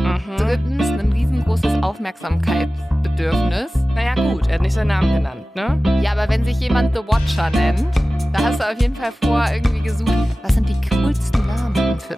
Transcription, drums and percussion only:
7.12 kick, crash, cabasa
7.36 closed hi-hat
7.54 closed hi-hat, cabasa
7.77 closed hi-hat, cabasa
7.95 kick, cross-stick, closed hi-hat
8.20 closed hi-hat, cabasa
8.38 closed hi-hat, cabasa
8.61 closed hi-hat
8.79 kick, closed hi-hat, cabasa
9.05 closed hi-hat
9.23 closed hi-hat, cabasa
9.47 closed hi-hat, cabasa
9.64 kick, cross-stick, closed hi-hat
9.88 closed hi-hat, cabasa
10.07 open hi-hat, cabasa
10.31 closed hi-hat
10.49 kick, closed hi-hat, cabasa
10.74 closed hi-hat
10.92 closed hi-hat, cabasa
11.15 closed hi-hat, cabasa
11.33 kick, cross-stick, closed hi-hat
11.57 closed hi-hat, cabasa
11.75 closed hi-hat, cabasa
11.99 closed hi-hat

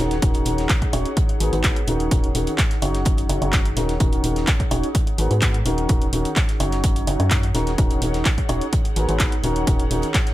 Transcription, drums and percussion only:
0.11 snare, closed hi-hat
0.22 kick, closed hi-hat
0.34 closed hi-hat
0.46 closed hi-hat, open hi-hat
0.58 snare, closed hi-hat
0.69 kick, snare, clap, closed hi-hat
0.82 kick, closed hi-hat
0.93 closed hi-hat, open hi-hat
1.06 closed hi-hat
1.17 kick, closed hi-hat
1.29 closed hi-hat
1.40 closed hi-hat, open hi-hat
1.53 closed hi-hat
1.64 kick, snare, clap, closed hi-hat
1.76 closed hi-hat
1.87 closed hi-hat, open hi-hat
2.00 closed hi-hat
2.11 kick, closed hi-hat
2.24 closed hi-hat
2.35 closed hi-hat, open hi-hat
2.47 closed hi-hat
2.57 kick, snare, clap, closed hi-hat
2.71 snare, closed hi-hat
2.82 closed hi-hat, open hi-hat
2.94 snare, closed hi-hat
3.05 kick, closed hi-hat
3.18 closed hi-hat
3.29 closed hi-hat, open hi-hat
3.42 closed hi-hat
3.53 kick, snare, clap, closed hi-hat
3.65 closed hi-hat
3.76 snare, closed hi-hat, open hi-hat
3.89 snare, closed hi-hat
4.00 kick, closed hi-hat
4.12 closed hi-hat
4.24 closed hi-hat, open hi-hat
4.36 snare, closed hi-hat
4.47 kick, snare, clap, closed hi-hat
4.60 kick, closed hi-hat
4.71 closed hi-hat, open hi-hat
4.84 closed hi-hat
4.95 kick, closed hi-hat
5.07 closed hi-hat
5.18 closed hi-hat, open hi-hat
5.31 closed hi-hat
5.42 kick, snare, clap, closed hi-hat
5.54 closed hi-hat
5.66 closed hi-hat, open hi-hat
5.78 closed hi-hat
5.89 kick, closed hi-hat
6.02 closed hi-hat
6.13 closed hi-hat, open hi-hat
6.25 closed hi-hat
6.36 kick, snare, clap, closed hi-hat
6.49 snare, closed hi-hat
6.60 closed hi-hat, open hi-hat
6.71 snare, closed hi-hat
6.84 kick, closed hi-hat
6.96 closed hi-hat
7.07 closed hi-hat, open hi-hat
7.20 closed hi-hat
7.31 kick, snare, clap, closed hi-hat
7.43 closed hi-hat
7.54 snare, closed hi-hat, open hi-hat
7.67 snare, closed hi-hat
7.78 kick, closed hi-hat
7.90 closed hi-hat
8.02 closed hi-hat, open hi-hat
8.13 snare, closed hi-hat
8.25 kick, snare, clap, closed hi-hat
8.38 kick, closed hi-hat
8.49 closed hi-hat, open hi-hat
8.61 closed hi-hat
8.73 kick, closed hi-hat
8.85 closed hi-hat
8.96 closed hi-hat, open hi-hat
9.09 closed hi-hat
9.20 kick, snare, clap, closed hi-hat
9.32 closed hi-hat
9.44 closed hi-hat, open hi-hat
9.56 closed hi-hat
9.67 kick, closed hi-hat
9.80 closed hi-hat
9.91 closed hi-hat, open hi-hat
10.02 closed hi-hat
10.14 kick, snare, clap, closed hi-hat
10.27 snare, closed hi-hat

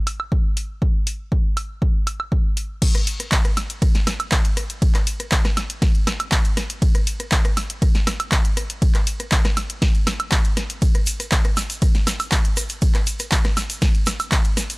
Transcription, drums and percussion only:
0.07 open hi-hat, high woodblock
0.20 high woodblock
0.32 kick
0.57 open hi-hat
0.82 kick
1.07 open hi-hat
1.32 kick
1.57 open hi-hat, high woodblock
1.82 kick
2.07 open hi-hat, high woodblock
2.20 high woodblock
2.32 kick
2.57 open hi-hat
2.82 kick, crash, ride
2.95 cross-stick, closed hi-hat
3.07 open hi-hat
3.20 cross-stick, closed hi-hat
3.32 kick, clap, ride
3.45 cross-stick, closed hi-hat
3.57 snare, open hi-hat, high woodblock
3.70 closed hi-hat
3.82 kick, cross-stick, ride
3.95 snare, closed hi-hat
4.07 cross-stick, snare, open hi-hat, high woodblock
4.20 closed hi-hat, high woodblock
4.32 kick, cross-stick, clap, ride
4.45 closed hi-hat
4.57 cross-stick, open hi-hat
4.70 closed hi-hat
4.82 kick, ride
4.95 cross-stick, clap, closed hi-hat
5.07 open hi-hat
5.20 cross-stick, closed hi-hat
5.32 kick, clap, ride
5.45 cross-stick, snare, closed hi-hat
5.57 snare, open hi-hat, high woodblock
5.70 closed hi-hat
5.82 kick, cross-stick, snare, ride
5.95 closed hi-hat
6.07 cross-stick, snare, open hi-hat, high woodblock
6.20 closed hi-hat, high woodblock
6.32 kick, cross-stick, clap, ride
6.45 closed hi-hat
6.57 cross-stick, snare, open hi-hat
6.70 closed hi-hat
6.82 kick, ride
6.95 cross-stick, closed hi-hat
7.07 open hi-hat
7.20 cross-stick, closed hi-hat
7.32 kick, clap, ride
7.45 cross-stick, closed hi-hat
7.57 snare, open hi-hat, high woodblock
7.70 closed hi-hat
7.82 kick, cross-stick, ride
7.95 snare, closed hi-hat
8.07 cross-stick, snare, open hi-hat, high woodblock
8.20 closed hi-hat, high woodblock
8.32 kick, cross-stick, clap, ride
8.45 closed hi-hat
8.57 cross-stick, open hi-hat
8.70 closed hi-hat
8.82 kick, ride
8.95 cross-stick, clap, closed hi-hat
9.07 open hi-hat
9.20 cross-stick, closed hi-hat
9.32 kick, clap, ride
9.45 cross-stick, snare, closed hi-hat
9.57 snare, open hi-hat, high woodblock
9.70 closed hi-hat
9.82 kick, cross-stick, snare, ride
9.95 closed hi-hat
10.07 cross-stick, snare, open hi-hat, high woodblock
10.20 closed hi-hat, high woodblock
10.32 kick, cross-stick, clap, ride
10.45 closed hi-hat
10.57 cross-stick, snare, open hi-hat
10.70 closed hi-hat
10.82 kick, ride, shaker
10.95 cross-stick, closed hi-hat
11.06 open hi-hat, shaker
11.20 cross-stick, closed hi-hat, shaker
11.32 kick, clap, ride, shaker
11.45 cross-stick, closed hi-hat
11.57 snare, open hi-hat, high woodblock, shaker
11.70 closed hi-hat, shaker
11.82 kick, cross-stick, ride, shaker
11.95 snare, closed hi-hat
12.07 cross-stick, snare, open hi-hat, high woodblock, shaker
12.20 closed hi-hat, high woodblock, shaker
12.32 kick, cross-stick, clap, ride, shaker
12.45 closed hi-hat
12.57 cross-stick, open hi-hat, shaker
12.69 closed hi-hat, shaker
12.82 kick, ride, shaker
12.94 cross-stick, clap, closed hi-hat
13.07 open hi-hat, shaker
13.19 cross-stick, closed hi-hat, shaker
13.32 kick, clap, ride, shaker
13.45 cross-stick, snare, closed hi-hat
13.57 snare, open hi-hat, high woodblock, shaker
13.70 closed hi-hat, shaker
13.82 kick, cross-stick, snare, ride, shaker
13.95 closed hi-hat
14.06 cross-stick, snare, open hi-hat, high woodblock, shaker
14.20 closed hi-hat, high woodblock, shaker
14.31 kick, cross-stick, clap, ride, shaker
14.45 closed hi-hat
14.57 cross-stick, snare, open hi-hat, shaker
14.70 closed hi-hat, shaker

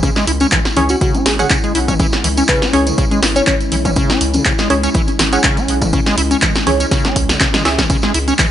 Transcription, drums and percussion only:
0.03 kick, closed hi-hat, tambourine, high conga
0.16 snare, tambourine
0.27 open hi-hat
0.40 closed hi-hat, tambourine, high conga
0.52 kick, clap, closed hi-hat, tambourine
0.65 snare, tambourine
0.77 open hi-hat, high conga
0.89 closed hi-hat, tambourine
1.01 kick, closed hi-hat, tambourine
1.15 closed hi-hat, tambourine, high conga
1.26 snare, open hi-hat
1.39 closed hi-hat, tambourine
1.50 kick, clap, closed hi-hat, tambourine, high conga
1.64 closed hi-hat, tambourine
1.75 open hi-hat
1.88 kick, closed hi-hat, mid tom, tambourine
1.99 kick, closed hi-hat, tambourine, high conga
2.12 snare, tambourine
2.24 open hi-hat
2.37 closed hi-hat, tambourine, high conga
2.48 kick, clap, closed hi-hat, tambourine
2.62 snare, tambourine
2.73 open hi-hat, high conga
2.87 closed hi-hat, tambourine
2.98 kick, closed hi-hat, tambourine
3.11 closed hi-hat, tambourine, high conga
3.23 snare, open hi-hat
3.36 closed hi-hat, tambourine
3.47 kick, clap, closed hi-hat, tambourine, high conga
3.61 closed hi-hat, tambourine
3.72 open hi-hat
3.85 kick, closed hi-hat, mid tom, tambourine
3.96 kick, closed hi-hat, tambourine, high conga
4.10 snare, tambourine
4.21 open hi-hat
4.34 closed hi-hat, tambourine, high conga
4.45 kick, clap, closed hi-hat, tambourine
4.58 snare, tambourine
4.70 open hi-hat, high conga
4.83 closed hi-hat, tambourine
4.94 kick, closed hi-hat, tambourine
5.08 closed hi-hat, tambourine, high conga
5.19 snare, open hi-hat
5.33 closed hi-hat, tambourine
5.44 kick, clap, closed hi-hat, tambourine, high conga
5.57 closed hi-hat, tambourine
5.68 open hi-hat
5.81 kick, closed hi-hat, mid tom, tambourine
5.93 kick, closed hi-hat, tambourine, high conga
6.06 snare, closed hi-hat, tambourine
6.18 open hi-hat
6.31 closed hi-hat, tambourine, high conga
6.42 kick, clap, closed hi-hat, mid tom, tambourine
6.55 snare, closed hi-hat, tambourine
6.67 open hi-hat, high conga
6.80 closed hi-hat, tambourine
6.91 kick, snare, closed hi-hat, tambourine
7.05 snare, closed hi-hat, tambourine, high conga
7.16 kick, open hi-hat
7.29 snare, closed hi-hat, tambourine
7.40 kick, snare, clap, closed hi-hat, tambourine, high conga
7.54 snare, closed hi-hat, mid tom, tambourine
7.65 snare, open hi-hat
7.78 kick, snare, closed hi-hat, mid tom, tambourine
7.90 kick, closed hi-hat, tambourine, high conga
8.02 snare, tambourine
8.14 open hi-hat
8.28 closed hi-hat, tambourine, high conga
8.39 kick, clap, closed hi-hat, tambourine

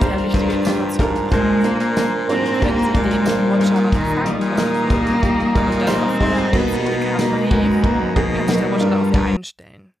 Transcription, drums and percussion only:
0.01 kick, closed hi-hat
0.18 closed hi-hat
0.34 kick, closed hi-hat
0.50 closed hi-hat
0.65 snare, closed hi-hat, tambourine
0.99 kick, closed hi-hat
1.16 closed hi-hat
1.32 kick, closed hi-hat
1.64 closed hi-hat
1.80 closed hi-hat
1.97 snare, closed hi-hat, tambourine
2.29 closed hi-hat
2.46 closed hi-hat
2.62 kick, closed hi-hat
2.79 closed hi-hat
2.95 kick, closed hi-hat
3.11 closed hi-hat
3.26 snare, closed hi-hat, tambourine
3.61 closed hi-hat
3.76 closed hi-hat
3.92 kick, closed hi-hat
4.09 closed hi-hat
4.26 closed hi-hat
4.41 closed hi-hat
4.57 snare, closed hi-hat, tambourine
4.74 closed hi-hat
4.90 kick, closed hi-hat
5.07 closed hi-hat
5.23 kick, closed hi-hat
5.40 closed hi-hat
5.56 kick, closed hi-hat
5.72 closed hi-hat
5.87 snare, closed hi-hat, tambourine
6.21 kick, open hi-hat
6.37 closed hi-hat
6.53 kick, crash
6.86 ride
7.19 snare, ride, tambourine
7.51 kick, ride
7.84 kick, ride
8.16 kick, ride
8.48 snare, ride, tambourine
8.82 ride
9.14 kick, ride

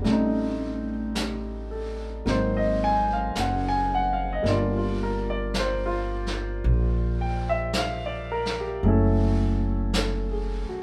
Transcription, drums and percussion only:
0.05 brush sweep, snare
1.15 brush sweep, snare, hi-hat pedal
2.26 brush sweep, snare
3.35 brush sweep, snare, hi-hat pedal
4.45 brush sweep, snare
5.54 brush sweep, snare, hi-hat pedal
6.26 snare
6.63 brush sweep
7.73 brush sweep, snare, hi-hat pedal
8.45 snare
8.83 brush sweep
9.93 brush sweep, snare, hi-hat pedal

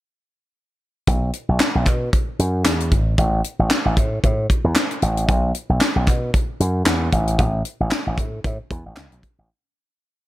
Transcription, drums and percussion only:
1.07 kick, closed hi-hat
1.33 closed hi-hat
1.60 snare, clap, closed hi-hat
1.86 kick, clap, closed hi-hat
2.13 kick, closed hi-hat
2.39 closed hi-hat
2.65 snare, clap, closed hi-hat
2.80 closed hi-hat
2.92 kick, closed hi-hat
3.18 kick, closed hi-hat
3.44 closed hi-hat
3.71 snare, clap, closed hi-hat
3.97 kick, closed hi-hat
4.24 kick, closed hi-hat
4.50 kick, closed hi-hat
4.75 snare, clap, closed hi-hat
4.91 closed hi-hat
5.02 closed hi-hat
5.17 closed hi-hat
5.29 kick, closed hi-hat
5.55 closed hi-hat
5.81 snare, clap, closed hi-hat
6.07 kick, clap, closed hi-hat
6.34 kick, closed hi-hat
6.60 closed hi-hat
6.86 snare, clap, closed hi-hat
7.12 kick, closed hi-hat
7.28 closed hi-hat
7.39 kick, closed hi-hat
7.65 closed hi-hat
7.91 snare, clap, closed hi-hat
8.18 kick, closed hi-hat
8.44 kick, closed hi-hat
8.71 kick, closed hi-hat
8.96 snare, clap, closed hi-hat
9.12 closed hi-hat
9.23 kick, closed hi-hat

